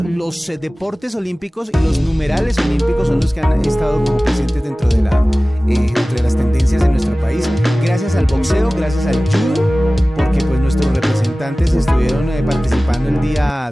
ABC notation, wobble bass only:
X:1
M:4/4
L:1/16
Q:"Swing 16ths" 1/4=142
K:Ebm
V:1 name="Wobble bass" clef=bass
z16 | E,,,6- E,,, B,,,4 E,,,4 z | E,,,6- E,,, B,,,4 z3 D,,2 | D,,6- D,, B,,3 D,,6 |
D,,6- D,, B,,4 z F,,2 F,,2 | =B,,,6- B,,, A,,4 B,,,4 z | =B,,,6- B,,, A,,4 z3 ^F,,,2 | =E,,,6- E,,, D,,3 E,,,6 |]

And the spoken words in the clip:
los eh, deportes olímpicos y los numerales olímpicos son los que han estado como presentes dentro de, la, eh, dentro de las tendencias en nuestro país. Gracias al boxeo, gracias al judo porque pues nuestros representantes estuvieron eh, participando el día